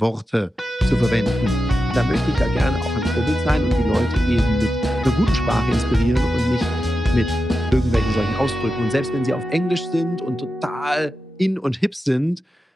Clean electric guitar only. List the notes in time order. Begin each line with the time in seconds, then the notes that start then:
0.81 F#3 D#4
1.03 F#3
1.25 D#4
1.48 C#4
1.71 F#3
1.93 D#4
2.15 C#4
2.37 F#3
2.60 B3 G#4
2.83 B3
3.05 G#4
3.27 D#4
3.50 B3
3.72 G#4
3.94 D#4
4.16 B3
4.39 B3 G#4
4.61 B3
4.84 G#4
5.06 E4
5.28 B3
5.50 G#4
5.72 E4
5.94 B3
6.16 B3 G#4
6.39 B3
6.61 F#4
6.72 G#4
6.83 C#4
6.93 D#4
7.05 B3
7.27 G#4
7.49 D#4
7.72 B3
7.90 E3
7.96 A#3
8.00 C#4
8.05 F#4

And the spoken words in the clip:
Worte zu verwenden. Und da möchte ich ja gerne auch ein Vorbild sein und die Leute eben mit einer guten Sprache inspirieren und nicht mit irgendwelchen solchen Ausdrücken. Und selbst wenn sie auf Englisch sind und total in und hip sind,